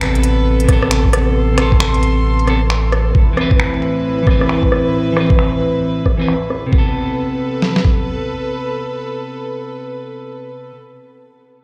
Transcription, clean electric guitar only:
0, 0, Header, 1, 2, 480
1, 0, Start_track
1, 0, Key_signature, 0, "minor"
1, 0, Tempo, 447761
1, 1454, Time_signature, 4, 2, 24, 8
1, 12468, End_track
2, 0, Start_track
2, 0, Title_t, "Clean electric guitar"
2, 0, Program_c, 0, 27
2, 0, Note_on_c, 0, 48, 95
2, 0, Note_on_c, 0, 59, 84
2, 0, Note_on_c, 0, 69, 101
2, 676, Note_off_c, 0, 48, 0
2, 688, Note_on_c, 0, 48, 91
2, 708, Note_off_c, 0, 59, 0
2, 730, Note_off_c, 0, 69, 0
2, 735, Note_on_c, 0, 59, 84
2, 776, Note_on_c, 0, 69, 99
2, 1635, Note_off_c, 0, 48, 0
2, 1648, Note_on_c, 0, 48, 75
2, 1673, Note_off_c, 0, 59, 0
2, 1688, Note_on_c, 0, 59, 68
2, 1693, Note_off_c, 0, 69, 0
2, 1733, Note_on_c, 0, 69, 83
2, 2609, Note_off_c, 0, 48, 0
2, 2629, Note_off_c, 0, 59, 0
2, 2631, Note_on_c, 0, 48, 71
2, 2652, Note_off_c, 0, 69, 0
2, 2653, Note_on_c, 0, 59, 65
2, 2676, Note_on_c, 0, 69, 81
2, 2773, Note_off_c, 0, 48, 0
2, 2784, Note_off_c, 0, 59, 0
2, 2796, Note_off_c, 0, 69, 0
2, 3571, Note_on_c, 0, 52, 90
2, 3611, Note_on_c, 0, 60, 82
2, 3657, Note_on_c, 0, 71, 96
2, 4517, Note_off_c, 0, 52, 0
2, 4530, Note_on_c, 0, 52, 87
2, 4551, Note_off_c, 0, 60, 0
2, 4574, Note_off_c, 0, 71, 0
2, 4574, Note_on_c, 0, 60, 82
2, 4617, Note_on_c, 0, 71, 94
2, 5479, Note_off_c, 0, 52, 0
2, 5492, Note_on_c, 0, 52, 73
2, 5513, Note_off_c, 0, 60, 0
2, 5534, Note_off_c, 0, 71, 0
2, 5535, Note_on_c, 0, 60, 65
2, 5578, Note_on_c, 0, 71, 78
2, 6451, Note_off_c, 0, 52, 0
2, 6473, Note_off_c, 0, 60, 0
2, 6494, Note_off_c, 0, 71, 0
2, 6619, Note_on_c, 0, 52, 83
2, 6640, Note_on_c, 0, 60, 72
2, 6661, Note_on_c, 0, 71, 92
2, 6780, Note_off_c, 0, 52, 0
2, 6791, Note_off_c, 0, 60, 0
2, 6802, Note_off_c, 0, 71, 0
2, 7144, Note_on_c, 0, 48, 75
2, 7208, Note_on_c, 0, 59, 69
2, 7273, Note_on_c, 0, 69, 82
2, 11484, Note_off_c, 0, 48, 0
2, 11548, Note_off_c, 0, 59, 0
2, 11612, Note_off_c, 0, 69, 0
2, 12468, End_track
0, 0, End_of_file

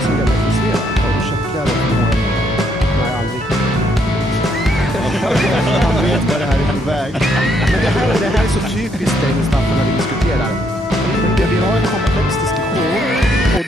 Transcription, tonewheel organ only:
0, 0, Header, 1, 2, 480
1, 0, Start_track
1, 0, Tempo, 462606
1, 284, Time_signature, 4, 2, 24, 8
1, 14083, End_track
2, 0, Start_track
2, 0, Title_t, "Tonewheel organ"
2, 0, Program_c, 0, 16
2, 48, Note_on_c, 0, 66, 76
2, 293, Note_off_c, 0, 66, 0
2, 294, Note_on_c, 0, 64, 83
2, 536, Note_off_c, 0, 64, 0
2, 541, Note_on_c, 0, 69, 95
2, 1497, Note_on_c, 0, 66, 80
2, 1520, Note_off_c, 0, 69, 0
2, 1736, Note_on_c, 0, 64, 85
2, 1737, Note_off_c, 0, 66, 0
2, 1953, Note_off_c, 0, 64, 0
2, 1983, Note_on_c, 0, 69, 89
2, 2219, Note_off_c, 0, 69, 0
2, 2226, Note_on_c, 0, 73, 96
2, 3185, Note_on_c, 0, 71, 85
2, 3202, Note_off_c, 0, 73, 0
2, 3537, Note_on_c, 0, 69, 81
2, 3543, Note_off_c, 0, 71, 0
2, 3898, Note_on_c, 0, 66, 77
2, 3900, Note_off_c, 0, 69, 0
2, 4136, Note_off_c, 0, 66, 0
2, 4144, Note_on_c, 0, 64, 74
2, 4811, Note_off_c, 0, 64, 0
2, 9905, Note_on_c, 0, 64, 82
2, 10341, Note_off_c, 0, 64, 0
2, 10372, Note_on_c, 0, 66, 80
2, 10855, Note_on_c, 0, 64, 78
2, 10861, Note_off_c, 0, 66, 0
2, 11310, Note_off_c, 0, 64, 0
2, 11323, Note_on_c, 0, 64, 84
2, 11431, Note_off_c, 0, 64, 0
2, 11559, Note_on_c, 0, 69, 96
2, 13438, Note_off_c, 0, 69, 0
2, 13738, Note_on_c, 0, 71, 102
2, 14083, Note_off_c, 0, 71, 0
2, 14083, End_track
0, 0, End_of_file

